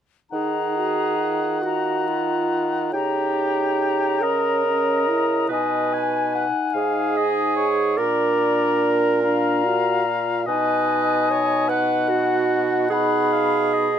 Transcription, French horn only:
0.32 0.78 D#4 soft
0.77 1.18 F#4 soft
1.19 2.95 F4 soft
2.93 4.24 D#4 soft
4.23 4.66 C#4 soft
4.66 5.09 C#4 soft
5.08 5.54 E4 soft
5.53 7.73 D#4 soft
7.99 9.20 D4 soft
9.24 9.66 D4 soft
9.64 10.07 F#4 soft
10.05 10.48 F4 soft
10.49 12.87 D#4 soft
12.91 13.88 D#4 soft

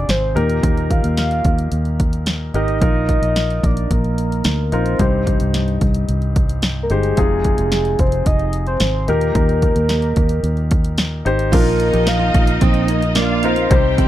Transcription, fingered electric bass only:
0.09 0.34 G#1 medium
0.36 0.61 D#2 medium
0.63 1.01 D#2 medium
1.04 1.42 D#2 medium
1.45 1.70 D#2 medium
1.72 2.50 D#2 medium
2.54 2.79 G#1 medium
2.82 3.19 A#1 medium
3.22 3.60 A#1 medium
3.63 3.88 A#1 medium
3.90 4.41 A#1 medium
4.45 4.70 D2 medium
4.72 4.97 A#1 medium
4.99 5.37 C2 medium
5.41 5.79 C2 medium
5.81 6.06 C2 medium
6.09 6.86 C2 medium
6.90 7.15 G1 medium
7.17 7.55 F1 medium
7.59 7.96 F1 medium
7.99 8.24 F1 medium
8.26 8.77 F1 medium
8.80 9.06 G#1 medium
9.08 9.33 D#2 medium
9.35 9.73 D#2 medium
9.76 10.14 D#2 medium
10.17 10.42 D#2 medium
10.43 11.21 D#2 medium
11.25 11.51 G#1 medium
11.53 11.91 A#1 loud
11.94 12.32 A#1 medium
12.34 12.60 A#1 medium
12.62 13.67 A#1 medium
13.71 14.08 C2 loud

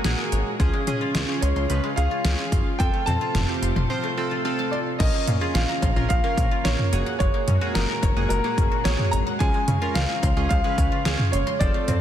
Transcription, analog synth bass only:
0.05 0.15 A#1 loud
0.32 0.42 G#1 loud
0.60 0.70 C#2 loud
0.87 0.98 C#3 loud
1.15 1.25 C#2 loud
1.42 1.53 C#2 loud
1.56 1.66 C#2 loud
1.70 1.80 C#2 loud
1.97 2.08 C#2 loud
2.25 2.35 C#2 loud
2.52 2.63 F#1 medium
2.80 2.90 F1 loud
3.07 3.18 F2 medium
3.35 3.45 F1 loud
3.62 3.73 F1 loud
3.76 3.86 F1 medium
5.00 5.10 A#1 loud
5.28 5.38 A#2 loud
5.55 5.65 A#1 loud
5.83 5.93 A#1 loud
5.96 6.07 A#1 medium
6.10 6.21 A#1 loud
6.38 6.48 A#1 loud
6.65 6.76 A#1 loud
6.93 7.03 F#1 loud
7.20 7.31 F#1 loud
7.48 7.58 F#2 loud
7.75 7.86 F#1 loud
8.03 8.13 F#1 loud
8.17 8.27 F#1 medium
8.30 8.41 F#1 loud
8.58 8.68 F#1 loud
8.85 8.96 A#1 loud
9.13 9.23 G#1 loud
9.40 9.51 C#2 loud
9.68 9.78 C#3 loud
9.96 10.06 C#2 loud
10.23 10.33 C#2 loud
10.37 10.47 C#2 loud
10.51 10.61 C#2 loud
10.78 10.88 C#2 loud
11.06 11.16 C#2 loud
11.33 11.43 F#1 medium
11.61 11.71 F1 loud
11.88 11.98 F2 medium

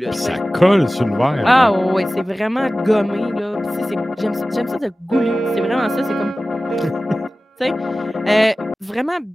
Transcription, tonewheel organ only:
0.05 1.24 F3 loud
0.05 1.24 G#3 medium
0.05 1.25 A#3 medium
0.05 1.25 C#4 loud
0.05 1.25 F4 loud
1.31 2.21 F3 medium
1.31 2.21 G#3 medium
1.31 2.21 A#3 medium
1.31 2.22 C#4 medium
1.31 2.22 F4 loud
2.58 3.05 F3 loud
2.58 3.05 G#3 medium
2.58 3.05 A#3 medium
2.58 3.06 C#4 medium
2.58 3.06 F4 loud
3.08 3.37 F3 loud
3.08 3.38 G#3 medium
3.08 3.38 A#3 medium
3.08 3.38 C#4 medium
3.08 3.39 F4 loud
3.53 4.13 F3 medium
3.53 4.13 G#3 medium
3.53 4.13 A#3 medium
3.53 4.14 C#4 medium
3.53 4.14 F4 loud
4.18 4.76 F3 loud
4.18 4.77 G#3 medium
4.18 4.77 A#3 medium
4.18 4.77 C#4 medium
4.18 4.78 F4 loud
5.10 6.29 F3 loud
5.10 6.29 G#3 medium
5.10 6.30 A#3 medium
5.10 6.30 C#4 medium
5.10 6.30 F4 loud
6.37 7.26 F3 medium
6.37 7.26 G#3 medium
6.37 7.27 A#3 medium
6.37 7.27 C#4 medium
6.37 7.27 F4 loud
7.64 8.10 F3 loud
7.64 8.11 G#3 medium
7.64 8.11 A#3 medium
7.64 8.11 C#4 medium
7.64 8.11 F4 loud
8.14 8.43 F3 medium
8.14 8.44 G#3 medium
8.14 8.44 A#3 medium
8.14 8.44 C#4 medium
8.14 8.44 F4 loud
8.58 8.74 F3 medium
8.58 8.74 G#3 medium
8.58 8.74 A#3 medium
8.58 8.74 C#4 medium
8.58 8.74 F4 loud

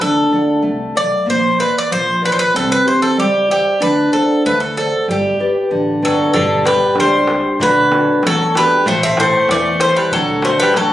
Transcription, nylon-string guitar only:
0.01 0.62 D4 medium
0.32 0.83 A4 soft
0.32 0.83 D5 soft
0.32 0.84 F#5 medium
0.62 1.25 A3 medium
0.95 1.21 A4 soft
0.95 1.21 D5 soft
0.95 1.21 F#5 soft
1.26 1.88 A#3 medium
1.59 2.10 A#4 soft
1.59 2.10 D5 soft
1.59 2.11 F5 medium
1.91 2.53 F3 medium
2.22 2.48 A#4 soft
2.22 2.48 D5 soft
2.22 2.48 F5 medium
2.54 3.16 C4 medium
2.86 3.37 G4 soft
2.86 3.37 C5 soft
2.86 3.37 E5 medium
3.17 3.79 G3 medium
3.49 3.74 G4 soft
3.49 3.75 C5 soft
3.49 3.75 E5 medium
3.80 4.42 D4 medium
4.12 4.63 C5 medium
4.12 4.63 D5 soft
4.12 4.63 F#5 medium
4.46 5.07 A3 medium
4.77 5.02 C5 soft
4.77 5.03 D5 soft
4.77 5.03 F#5 soft
5.09 5.39 G3 medium
5.39 5.90 G4 soft
5.39 5.90 B4 soft
5.39 5.91 D5 medium
5.71 6.32 D3 medium
6.02 6.28 B4 soft
6.02 6.28 D5 soft
6.02 6.28 G5 soft
6.34 6.94 G3 medium
6.64 7.15 G4 soft
6.64 7.16 D5 medium
6.95 7.57 D4 medium
7.28 7.54 G4 soft
7.28 7.54 D5 soft
7.60 8.22 D3 medium
7.91 8.42 D4 soft
7.91 8.42 F#4 soft
7.91 8.42 A4 medium
8.22 8.84 A3 medium
8.55 8.80 D4 soft
8.55 8.81 F#4 soft
8.55 8.81 A4 medium
8.86 9.47 A3 medium
9.17 9.68 E4 medium
9.17 9.68 A4 soft
9.17 9.68 C5 medium
9.51 10.11 E3 medium
9.80 10.06 E4 soft
9.80 10.06 A4 soft
9.80 10.06 C5 soft
10.12 10.73 D3 medium
10.43 10.92 D4 soft
10.43 10.92 F#4 soft
10.43 10.92 A4 medium
10.75 10.92 A3 medium

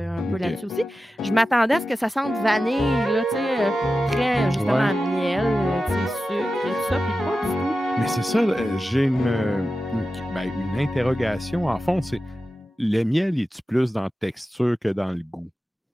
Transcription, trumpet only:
2.26 2.56 F4 medium
2.54 2.71 F#4 medium
2.71 2.83 B4 medium
2.81 3.07 A#4 loud
3.06 3.34 C#5 medium
3.32 3.48 G#4 medium
3.49 3.60 B4 medium
3.58 4.08 A#4 loud
4.09 4.20 G#4 medium
4.36 4.47 F4 medium
4.61 5.33 F4 medium
5.38 5.65 F4 medium
5.63 5.88 F#4 medium
5.89 6.08 A#4 loud
6.07 6.15 D#5 medium
6.14 6.41 C#5 medium
6.40 6.55 A#4 medium
6.54 6.69 B4 medium
6.68 6.95 C#5 medium
6.94 7.22 A#4 medium
7.20 7.45 G#4 medium
7.48 8.55 F#4 loud

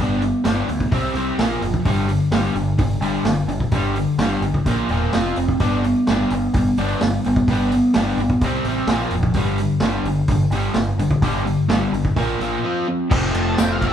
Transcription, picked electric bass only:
0.00 0.32 G1 medium
0.45 0.62 G1 medium
0.69 0.86 D2 medium
0.92 1.09 C2 medium
1.14 1.31 C2 medium
1.38 1.55 A#1 medium
1.62 1.79 F#1 medium
1.85 2.18 G1 medium
2.31 2.49 G1 medium
2.55 2.72 G1 medium
2.78 2.95 G1 medium
3.00 3.18 G1 medium
3.24 3.41 G1 medium
3.47 3.65 G1 medium
3.72 4.05 G1 medium
4.18 4.35 G1 medium
4.41 4.58 G1 medium
4.65 4.82 A#1 medium
4.89 5.06 E1 medium
5.15 5.31 F1 medium
5.37 5.53 F1 medium
5.60 5.93 G1 medium
6.08 6.24 G1 medium
6.31 6.47 G1 medium
6.53 6.70 G1 medium
6.78 6.94 G1 medium
7.02 7.18 G1 medium
7.27 7.42 G1 medium
7.48 7.80 G1 medium
7.96 8.12 G1 medium
8.17 8.34 G1 medium
8.41 8.58 C2 medium
8.64 8.81 A1 medium
8.87 9.04 A#1 medium
9.11 9.34 F1 medium
9.34 9.67 G1 medium
9.81 9.98 G1 medium
10.04 10.21 G1 medium
10.28 10.45 G1 medium
10.50 10.68 G1 medium
10.74 10.91 G1 medium
10.98 11.15 G1 medium
11.21 11.55 G1 medium
11.69 11.86 G1 medium
11.93 12.10 G1 medium
12.16 12.33 A#1 medium
12.39 12.56 A#1 medium
13.11 13.31 F1 medium
13.34 13.54 F1 medium
13.59 13.79 F1 medium
13.81 13.93 F1 medium

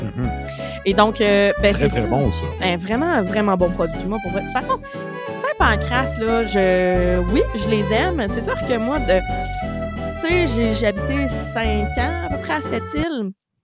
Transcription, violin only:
0.00 0.17 G#4 medium
2.12 2.17 A4 medium
2.17 2.25 C#5 medium
2.24 2.53 B4 medium
2.51 2.60 A4 medium
2.58 2.85 G#4 medium
5.13 5.27 B4 medium
5.26 5.60 A4 medium
7.48 7.60 G4 medium
7.61 7.80 A4 medium
7.80 7.96 B4 medium
7.94 8.22 A4 medium
10.15 10.30 G4 medium
10.29 10.51 A4 medium
10.49 10.64 B4 medium
10.63 10.90 C#5 medium

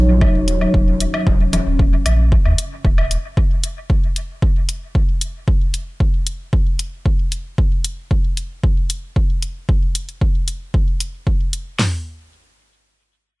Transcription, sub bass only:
0.00 0.27 A#1 medium
0.35 0.66 D#1 medium
0.74 1.06 D#1 medium
1.27 1.58 D#1 loud
1.67 1.98 D#1 medium
2.06 2.37 A#1 medium
2.45 2.53 D#2 medium
2.85 3.16 D#1 loud

